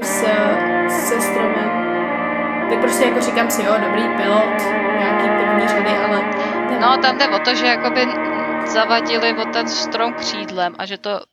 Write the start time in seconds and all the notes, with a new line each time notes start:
0.04 D#2 G#2 G3 D4
0.52 A#2 F3 F4
1.02 G#2 G3 D4
1.54 A#2 F3 F4
2.06 G#2 D4
2.61 A#2 G3 F4
3.17 G#2 G#3 D4
3.76 A#2 F4
4.39 G#2 D4
5.05 A#2 F4
5.76 G#2 D4
6.51 A#2 F4
7.25 D#2 A#2 D#3 D#4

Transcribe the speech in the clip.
s, se stromem, tak prostě jako říkám si, jo, dobrý pilot, nějaký první řady, ale nevím. No, tam jde o to, že jakoby zavadili o ten strom křídlem a že to